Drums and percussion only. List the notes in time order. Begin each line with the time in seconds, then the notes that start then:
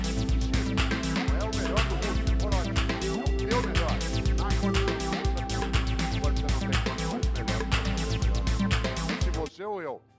0.04 open hi-hat
0.29 kick, closed hi-hat
0.41 closed hi-hat
0.54 kick, snare, open hi-hat
0.66 closed hi-hat, low conga
0.78 kick, clap, closed hi-hat
0.91 cross-stick, snare, closed hi-hat
1.03 open hi-hat
1.16 snare, closed hi-hat
1.28 kick, closed hi-hat
1.41 closed hi-hat
1.53 open hi-hat
1.65 cross-stick, clap, closed hi-hat
1.78 kick, clap, closed hi-hat
1.90 closed hi-hat
2.02 snare, open hi-hat
2.15 kick
2.27 kick, closed hi-hat
2.40 closed hi-hat
2.52 kick, snare, open hi-hat
2.65 closed hi-hat, low conga
2.77 kick, clap, closed hi-hat
2.89 cross-stick, snare, closed hi-hat
3.02 open hi-hat
3.14 closed hi-hat
3.26 kick, closed hi-hat
3.39 closed hi-hat
3.51 snare, open hi-hat
3.64 cross-stick, closed hi-hat
3.76 kick, clap, closed hi-hat
3.89 snare, closed hi-hat, low conga
4.01 open hi-hat
4.26 kick, closed hi-hat
4.38 closed hi-hat
4.50 kick, snare, open hi-hat
4.63 closed hi-hat, low conga
4.75 kick, clap, closed hi-hat
4.88 cross-stick, snare, closed hi-hat
5.00 open hi-hat
5.13 snare, closed hi-hat
5.25 kick, closed hi-hat
5.37 closed hi-hat
5.50 open hi-hat
5.62 cross-stick, clap, closed hi-hat
5.74 kick, clap, closed hi-hat
5.87 closed hi-hat
5.99 snare, open hi-hat
6.24 kick, closed hi-hat
6.37 closed hi-hat
6.49 kick, snare, open hi-hat
6.61 closed hi-hat, low conga
6.73 kick, clap, closed hi-hat
6.86 cross-stick, snare, closed hi-hat
6.98 open hi-hat
7.11 closed hi-hat
7.23 kick, closed hi-hat
7.36 closed hi-hat
7.48 snare, open hi-hat
7.60 cross-stick, closed hi-hat
7.73 kick, clap, closed hi-hat
7.85 snare, closed hi-hat, low conga
7.97 open hi-hat
8.22 kick, closed hi-hat
8.35 closed hi-hat
8.47 kick, snare, open hi-hat
8.60 closed hi-hat, low conga
8.72 kick, clap, closed hi-hat
8.84 cross-stick, snare, closed hi-hat
8.97 open hi-hat
9.09 snare
9.21 kick, closed hi-hat
9.34 closed hi-hat